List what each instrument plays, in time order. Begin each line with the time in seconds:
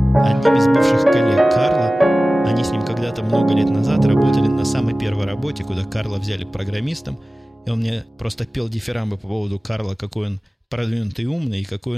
Already playing: fingered electric bass C2, grand piano F3 A#3 C#4 G#4
0.15 grand piano C#3 G#3 C#4
0.45 grand piano C#4 A#4
0.76 grand piano D#4 C5
1.06 grand piano F4 C#5
1.37 grand piano F#4 D#5
2.00 grand piano F3 G#3 C#4 F4 C#5
3.32 grand piano F3 G#3 C#4
3.86 grand piano C#2
3.92 grand piano G#2
3.98 grand piano C#3
4.04 grand piano G#3
4.10 grand piano F4
4.17 grand piano G#4